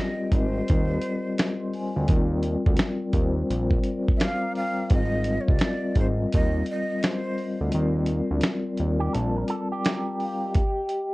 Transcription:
Already playing: vibraphone G3 C4 F4 A#4 D5 D#5, flute D#5
0.31 analog synth bass G#1, vibraphone C4 F4 A#4, flute C5, kick, closed hi-hat
0.35 vibraphone D#5
0.68 analog synth bass D#2, kick, closed hi-hat
1.02 closed hi-hat
1.38 finger snap, snare, closed hi-hat
1.60 vibraphone D#5 C6
1.74 vibraphone C5 G#5, open hi-hat
1.96 analog synth bass D2, vibraphone A#4 G5
2.08 analog synth bass D#2, vibraphone G3 C4 F4, kick, closed hi-hat
2.12 vibraphone A#4 D5
2.43 closed hi-hat
2.66 analog synth bass D2, kick
2.77 finger snap, snare, closed hi-hat
3.13 analog synth bass D#2, vibraphone C4 F4, kick, closed hi-hat
3.18 vibraphone A#4 C5
3.50 analog synth bass A#1, closed hi-hat
3.71 kick
3.83 vibraphone G3 C4 F4 A#4, closed hi-hat
3.88 vibraphone D5
4.09 kick
4.17 flute E5, closed hi-hat
4.21 flute F5, vibraphone D6, finger snap, snare
4.43 vibraphone D5 A#5
4.56 vibraphone A#4 G5, flute F5, open hi-hat
4.79 vibraphone F5
4.90 analog synth bass G#1, vibraphone G3 C4 F4 A#4, flute D#5, kick, closed hi-hat
4.95 vibraphone D#5
5.24 closed hi-hat
5.41 flute C#5
5.47 analog synth bass C2, vibraphone G3 C4 F4 A#4, flute D5, kick
5.52 vibraphone D5
5.59 finger snap, snare, closed hi-hat
5.95 analog synth bass G#1, vibraphone C4 F4 A#4 D#5, kick, closed hi-hat
5.99 flute C5
6.32 analog synth bass D#2, flute D#5, kick, closed hi-hat
6.66 closed hi-hat
6.70 flute D#5
7.03 flute C5, finger snap, snare, closed hi-hat
7.38 open hi-hat
7.61 analog synth bass D2
7.70 vibraphone G3 C4 F4 A#4, closed hi-hat
7.74 analog synth bass D#2, vibraphone D5
8.06 closed hi-hat
8.31 analog synth bass D2
8.41 finger snap, snare, closed hi-hat
8.77 analog synth bass D#2, vibraphone G3 C4 F4 A#4, closed hi-hat
8.81 vibraphone D5
9.00 clean electric guitar G4
9.13 analog synth bass A#1, clean electric guitar A4, closed hi-hat
9.37 clean electric guitar A#4
9.48 clean electric guitar A4, closed hi-hat
9.72 clean electric guitar G4
9.85 vibraphone D5 A#5, finger snap, snare, closed hi-hat
10.08 vibraphone A#4 G5
10.20 vibraphone F5, open hi-hat
10.44 vibraphone G4 D#5
10.55 vibraphone G4 G5, kick, closed hi-hat
10.89 closed hi-hat

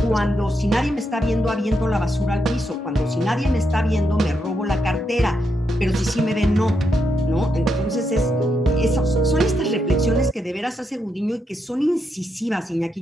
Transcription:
Already playing: grand piano D#4
0.00 picked electric bass B1
0.23 closed hi-hat
0.48 grand piano D#4, closed hi-hat
0.72 snare, closed hi-hat
0.97 grand piano C#4, closed hi-hat
1.22 picked electric bass B1, grand piano D#4, kick, closed hi-hat
1.46 grand piano B3, snare, closed hi-hat
1.72 picked electric bass B1, grand piano D#4, kick, closed hi-hat
1.96 closed hi-hat
2.21 grand piano D#4, closed hi-hat
2.46 snare, closed hi-hat
2.71 grand piano C#4, closed hi-hat
2.95 picked electric bass B2, grand piano D#4, kick, snare, closed hi-hat
3.20 grand piano B3, snare, closed hi-hat
3.45 picked electric bass D#2, grand piano D#4, kick, closed hi-hat
3.70 closed hi-hat
3.95 grand piano D#4, closed hi-hat
4.20 snare, closed hi-hat
4.44 grand piano C#4, closed hi-hat
4.69 picked electric bass B1, grand piano D#4, kick, closed hi-hat
4.94 grand piano B3, closed hi-hat
5.19 picked electric bass A#1, grand piano F4, kick, closed hi-hat
5.44 closed hi-hat
5.69 grand piano F4, snare, closed hi-hat
5.94 snare
6.06 snare
6.18 grand piano D#4, high tom
6.31 high tom
6.43 picked electric bass F#2, grand piano F4, kick, mid tom
6.56 mid tom
6.68 grand piano C#4, floor tom
6.81 floor tom
6.92 picked electric bass B1, tine electric piano D#3 A#3 C#4, grand piano D#4, kick, closed hi-hat
7.18 closed hi-hat
7.42 grand piano D#4, closed hi-hat
7.66 tine electric piano C#5, snare, closed hi-hat
7.92 grand piano C#4, closed hi-hat
8.15 picked electric bass B2, grand piano D#4, tine electric piano B4, kick, closed hi-hat
8.40 grand piano B3, tine electric piano G#4, closed hi-hat
8.65 picked electric bass B1, tine electric piano D#3 A#3 C#4 A#4, grand piano D#4, kick, closed hi-hat
8.90 tine electric piano B4, closed hi-hat
9.16 grand piano D#4, tine electric piano A#4, closed hi-hat
9.40 tine electric piano F#4, snare, closed hi-hat
9.60 tine electric piano G4
9.65 grand piano C#4, tine electric piano G#4, closed hi-hat
9.90 picked electric bass B1, tine electric piano D#3 A#3 C#4 A#4, grand piano D#4, kick, closed hi-hat
10.15 grand piano B3, tine electric piano C#5, closed hi-hat

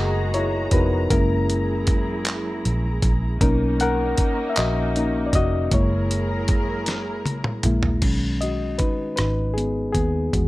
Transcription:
Already playing: fingered electric bass F#1, string section G#3 F#4 G#4 A#5, reed electric piano A#3 B3 D#4 F#4 A#4 D#5 F#5
0.34 reed electric piano E4 C#5, closed hi-hat
0.71 fingered electric bass F1, reed electric piano B3 D#4 F#4 A#4 B4, kick, closed hi-hat
1.10 fingered electric bass F#1, string section F#3 E4 G#4, reed electric piano G#3 A#3 C#4 E4 A#4, kick, closed hi-hat
1.50 closed hi-hat
1.87 kick, closed hi-hat
2.25 clap, closed hi-hat
2.65 fingered electric bass A#1, closed hi-hat
3.02 fingered electric bass A#1, kick, closed hi-hat
3.41 fingered electric bass B1, string section A#3 C#4 D#4, reed electric piano A#3 C#4 D#4 A#4, kick, closed hi-hat
3.80 reed electric piano A#4 F#5, closed hi-hat
4.18 muted fingered electric bass stroke, kick, closed hi-hat
4.50 reed electric piano E5
4.56 fingered electric bass A#1, reed electric piano F#4 D#5, clap, closed hi-hat
4.96 reed electric piano A#3 C#4 D#4, closed hi-hat
5.27 reed electric piano D5
5.33 fingered electric bass F1, reed electric piano F#4 D#5, kick, closed hi-hat
5.71 fingered electric bass F#1, string section F#3 E4 G#4 A#4, reed electric piano G#3 A#3 E4 C#5, kick, closed hi-hat
6.11 closed hi-hat
6.48 kick, closed hi-hat
6.86 snare, closed hi-hat
7.26 fingered electric bass A#1, closed hi-hat, high tom
7.44 mid tom
7.63 fingered electric bass A#1, reed electric piano G#3 A#3 E4, closed hi-hat, mid tom
7.83 floor tom
8.02 fingered electric bass B1, reed electric piano D#3 G#3 C#4, kick, closed hi-hat, crash
8.41 reed electric piano F#4 D#5, closed hi-hat
8.78 reed electric piano D#4 B4, muted fingered electric bass stroke, kick, closed hi-hat
9.16 fingered electric bass G#1, reed electric piano D#4 B4, cross-stick, closed hi-hat
9.54 reed electric piano B3 G#4
9.58 closed hi-hat
9.93 fingered electric bass D#2, reed electric piano B3 G#4, kick, closed hi-hat
10.33 fingered electric bass E2, reed electric piano D#3 G#3 F#4, kick, closed hi-hat

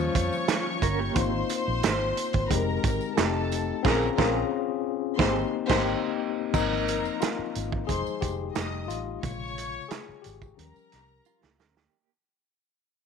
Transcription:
Already playing: tenor saxophone F3, tine electric piano G3 A#3 C#4 F4, string section C#5 C#6
0.15 fingered electric bass F2, kick, closed hi-hat, tambourine
0.33 tambourine
0.48 clean electric guitar F4, snare, closed hi-hat, tambourine
0.82 fingered electric bass G1, clean electric guitar C#4 A#4, kick, closed hi-hat, tambourine
0.99 clean electric guitar A#3 G4
1.14 fingered electric bass G#1, tine electric piano A#3 C4 D#4 F4, string section C5 C6, kick, closed hi-hat, tambourine
1.49 closed hi-hat, tambourine
1.68 fingered electric bass A#1
1.83 fingered electric bass G#1, snare, closed hi-hat, tambourine
2.17 closed hi-hat, tambourine
2.33 fingered electric bass G#1, kick, closed hi-hat
2.50 fingered electric bass F1, tine electric piano G#3 C4 D#4 G4, string section A#4 A#5, kick, closed hi-hat, tambourine
2.84 fingered electric bass G#1, kick, closed hi-hat, tambourine
3.01 tambourine
3.16 fingered electric bass F1, tine electric piano A3 C4 D#4 F#4, string section A4 A5, snare, closed hi-hat, tambourine
3.25 tine electric piano G4
3.52 closed hi-hat, tambourine
3.83 fingered electric bass A#1, tine electric piano C4 C#4 F4 G#4, clean electric guitar C4 G#4, string section A#4 A#5, kick, snare, crash
4.17 fingered electric bass A#1, tine electric piano C4 C#4 F4 G#4, clean electric guitar C4 G#4, string section A#4 A#5, kick, snare
5.17 fingered electric bass G#1, tine electric piano A#3 C4 D#4, clean electric guitar C4 G#4, string section C5 C6, kick, snare
5.27 tine electric piano G4
5.68 fingered electric bass G#1, tine electric piano A#3 C4 D#4, clean electric guitar A#3 G4, string section C5 C6, kick, snare, crash
5.78 tine electric piano G4
6.52 fingered electric bass G#1, tine electric piano F3 A#3 C4 D#4, string section A#4 A#5, kick, crash, tambourine
6.88 closed hi-hat, tambourine
7.05 tambourine
7.20 tine electric piano F4, snare, closed hi-hat, tambourine
7.39 muted fingered electric bass stroke
7.55 fingered electric bass G#1, closed hi-hat, tambourine
7.72 kick
7.87 fingered electric bass F1, tine electric piano F3 G#3 D#4 G#4, string section C5 C6, kick, closed hi-hat, tambourine
8.06 muted fingered electric bass stroke, tambourine
8.21 fingered electric bass F1, tine electric piano G4, kick, closed hi-hat, tambourine
8.55 fingered electric bass F1, tine electric piano G3 A3 D#4, string section D#5 D#6, snare, closed hi-hat, tambourine
8.88 fingered electric bass A1, tine electric piano F4, closed hi-hat, tambourine
9.22 fingered electric bass A#1, tine electric piano C3 C#3 G#3, string section C#5 C#6, kick, closed hi-hat, tambourine
9.58 closed hi-hat, tambourine
9.88 tine electric piano G#4, snare, closed hi-hat, tambourine
10.09 muted fingered electric bass stroke
10.22 tine electric piano G4, closed hi-hat
10.26 fingered electric bass G#1, tambourine
10.42 kick, tambourine
10.57 fingered electric bass D#2, tine electric piano F3 G3 C#4, string section A#4 A#5, closed hi-hat, tambourine
10.76 tambourine
10.92 fingered electric bass C2, snare, closed hi-hat, tambourine
11.25 clean electric guitar F4, tambourine
11.43 fingered electric bass C#2, snare
11.60 fingered electric bass D2, clean electric guitar C#4 A#4, snare, tambourine
11.77 clean electric guitar A#3 G4, snare

